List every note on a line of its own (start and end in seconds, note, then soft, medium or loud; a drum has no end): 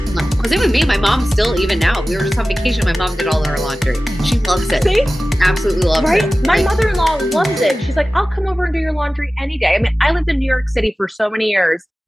0.00 0.28 B1 loud
0.06 mid tom medium
0.06 tambourine medium
0.06 muted conga soft
0.20 0.30 D4 medium
0.20 finger snap medium
0.20 tambourine soft
0.20 high conga medium
0.20 low conga loud
0.31 kick loud
0.31 closed hi-hat medium
0.31 tambourine soft
0.31 high conga medium
0.44 0.55 F#4 medium
0.44 finger snap medium
0.44 closed hi-hat soft
0.44 muted conga medium
0.56 1.03 B1 medium
0.56 0.69 E4 medium
0.56 tambourine loud
0.56 high conga medium
0.69 tambourine soft
0.69 muted conga soft
0.81 0.94 B4 medium
0.81 finger snap medium
0.81 kick loud
0.81 closed hi-hat medium
0.81 mid tom medium
0.81 tambourine medium
0.81 high conga medium
0.94 1.05 D4 medium
0.94 closed hi-hat soft
0.94 muted conga soft
1.06 1.78 B1 medium
1.06 finger snap medium
1.06 tambourine medium
1.06 low conga loud
1.19 1.30 D4 medium
1.19 tambourine soft
1.19 muted conga soft
1.31 kick loud
1.31 closed hi-hat medium
1.31 tambourine medium
1.45 1.55 F#4 medium
1.45 finger snap medium
1.45 closed hi-hat soft
1.45 tambourine soft
1.45 low conga medium
1.57 1.68 E4 medium
1.57 tambourine medium
1.57 muted conga medium
1.69 finger snap medium
1.69 closed hi-hat soft
1.69 tambourine soft
1.69 high conga medium
1.81 1.94 B4 medium
1.81 kick loud
1.81 closed hi-hat medium
1.81 tambourine soft
1.81 muted conga soft
1.81 high conga medium
1.95 2.01 A4 medium
1.95 finger snap medium
1.95 closed hi-hat soft
2.07 mid tom medium
2.07 tambourine loud
2.07 muted conga soft
2.19 2.31 G4 loud
2.19 tambourine soft
2.19 high conga medium
2.19 low conga loud
2.32 finger snap medium
2.32 kick loud
2.32 closed hi-hat medium
2.32 tambourine soft
2.32 high conga medium
2.44 2.55 E5 medium
2.44 closed hi-hat soft
2.44 muted conga soft
2.56 3.03 A1 medium
2.56 2.69 E5 medium
2.56 finger snap medium
2.56 tambourine medium
2.56 high conga medium
2.69 tambourine soft
2.69 muted conga soft
2.82 2.94 B4 medium
2.82 kick loud
2.82 closed hi-hat medium
2.82 mid tom medium
2.82 tambourine medium
2.94 3.01 A4 medium
2.94 finger snap medium
2.94 closed hi-hat soft
2.94 muted conga soft
3.07 tambourine medium
3.19 3.31 G4 loud
3.19 finger snap medium
3.19 tambourine soft
3.19 muted conga soft
3.32 kick loud
3.32 closed hi-hat medium
3.32 mid tom medium
3.32 tambourine soft
3.44 3.55 E5 medium
3.44 finger snap medium
3.44 closed hi-hat soft
3.44 tambourine soft
3.44 low conga loud
3.56 3.69 B4 medium
3.56 tambourine medium
3.56 muted conga soft
3.70 closed hi-hat soft
3.70 tambourine soft
3.82 4.28 E1 loud
3.82 3.94 E4 medium
3.82 finger snap medium
3.82 kick loud
3.82 closed hi-hat medium
3.82 tambourine soft
3.82 muted conga soft
3.82 high conga medium
3.95 4.05 D4 medium
3.95 closed hi-hat soft
4.07 finger snap medium
4.07 mid tom medium
4.07 tambourine medium
4.07 muted conga soft
4.19 4.30 D4 medium
4.19 tambourine soft
4.19 high conga medium
4.19 low conga loud
4.31 kick loud
4.31 closed hi-hat medium
4.31 tambourine medium
4.31 high conga medium
4.45 4.55 G4 medium
4.45 finger snap medium
4.45 closed hi-hat soft
4.45 muted conga medium
4.57 5.03 E1 medium
4.57 4.69 E4 medium
4.57 tambourine medium
4.57 high conga medium
4.69 finger snap medium
4.69 tambourine soft
4.69 muted conga soft
4.81 4.94 B4 medium
4.81 kick loud
4.81 closed hi-hat medium
4.81 mid tom medium
4.81 tambourine medium
4.81 high conga medium
4.95 5.05 D4 medium
4.95 finger snap medium
4.95 closed hi-hat soft
4.95 muted conga soft
5.06 5.78 E1 loud
5.06 tambourine medium
5.06 low conga loud
5.19 5.31 D4 medium
5.19 tambourine soft
5.19 muted conga soft
5.32 finger snap medium
5.32 kick loud
5.32 closed hi-hat medium
5.32 tambourine soft
5.45 5.56 G4 medium
5.45 closed hi-hat soft
5.45 tambourine soft
5.45 low conga loud
5.56 5.69 E4 medium
5.56 finger snap medium
5.56 tambourine medium
5.56 muted conga soft
5.70 closed hi-hat soft
5.70 tambourine soft
5.70 high conga medium
5.82 5.94 B4 medium
5.82 kick loud
5.82 closed hi-hat medium
5.82 tambourine soft
5.82 muted conga soft
5.82 high conga medium
5.95 6.01 A4 medium
5.95 finger snap medium
5.95 closed hi-hat soft
6.06 mid tom medium
6.06 tambourine medium
6.06 muted conga soft
6.19 6.31 G4 loud
6.19 finger snap medium
6.19 closed hi-hat soft
6.19 tambourine soft
6.19 high conga medium
6.19 low conga loud
6.31 kick loud
6.31 closed hi-hat medium
6.31 tambourine soft
6.31 high conga medium
6.45 6.56 E5 medium
6.45 finger snap medium
6.45 closed hi-hat soft
6.45 tambourine soft
6.45 muted conga medium
6.57 7.03 C2 medium
6.57 6.69 E5 medium
6.57 tambourine medium
6.57 high conga medium
6.70 closed hi-hat soft
6.70 tambourine soft
6.70 muted conga soft
6.82 6.94 B4 medium
6.82 finger snap medium
6.82 kick loud
6.82 closed hi-hat medium
6.82 mid tom loud
6.94 7.01 A4 medium
6.94 closed hi-hat soft
6.94 tambourine soft
6.94 muted conga medium
7.06 finger snap medium
7.06 tambourine medium
7.19 7.31 G4 loud
7.19 closed hi-hat soft
7.19 tambourine soft
7.19 muted conga soft
7.31 closed hi-hat medium
7.31 mid tom medium
7.31 tambourine soft
7.44 7.55 E5 medium
7.44 finger snap medium
7.44 closed hi-hat soft
7.44 tambourine soft
7.44 low conga loud
7.56 7.69 B4 medium
7.56 high tom medium
7.56 tambourine medium
7.56 muted conga medium
7.70 finger snap medium
7.70 closed hi-hat soft
7.70 mid tom medium
7.70 tambourine soft
7.82 9.79 B1 medium
9.82 10.87 A1 medium